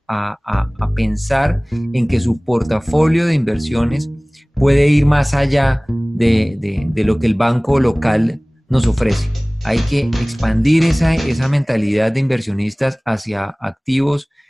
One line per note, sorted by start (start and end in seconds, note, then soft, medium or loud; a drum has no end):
0.53 0.66 A#1 medium
0.67 muted fingered electric bass stroke soft
0.79 1.36 G#1 medium
1.45 1.56 G#1 medium
1.58 muted fingered electric bass stroke soft
1.72 2.05 A#2 medium
2.09 2.32 F2 medium
2.61 2.74 D#2 medium
2.76 muted fingered electric bass stroke soft
2.87 3.10 D#2 medium
3.54 3.76 D#2 medium
3.79 3.90 D#2 medium
3.90 4.13 D#3 medium
4.57 4.67 C2 medium
4.69 4.82 A#1 medium
4.84 muted fingered electric bass stroke soft
4.96 5.53 G#1 medium
5.63 5.72 G#1 medium
5.74 muted fingered electric bass stroke soft
5.89 6.21 A#2 medium
6.26 6.48 F2 medium
6.77 6.89 D#2 medium
6.92 muted fingered electric bass stroke soft
7.03 7.26 D#2 medium
7.69 7.91 D#2 medium
7.96 8.05 D#2 medium
8.07 8.29 D#3 medium
8.73 8.83 D#2 medium
8.83 8.96 A#1 medium
8.83 kick medium
8.83 closed hi-hat medium
8.98 muted fingered electric bass stroke soft
8.98 kick medium
9.10 9.67 G#1 medium
9.10 snare medium
9.10 closed hi-hat soft
9.35 closed hi-hat medium
9.61 open hi-hat medium
9.76 9.86 G#1 medium
9.76 snare medium
9.87 muted fingered electric bass stroke soft
9.87 closed hi-hat medium
10.02 10.34 A#2 medium
10.13 kick medium
10.13 snare medium
10.13 closed hi-hat soft
10.27 closed hi-hat soft
10.39 10.62 A#1 medium
10.39 closed hi-hat medium
10.65 closed hi-hat soft
10.80 snare medium
10.90 11.03 D#2 medium
10.90 kick medium
10.90 closed hi-hat medium
11.05 muted fingered electric bass stroke soft
11.05 kick medium
11.16 11.39 D#2 medium
11.16 snare medium
11.16 closed hi-hat soft
11.30 closed hi-hat soft
11.42 closed hi-hat medium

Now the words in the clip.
a, pensar en que su portafolio de inversiones puede ir más allá de lo que el banco local nos ofrece hay que expandir esa, esa mentalidad de inversionistas hacia activos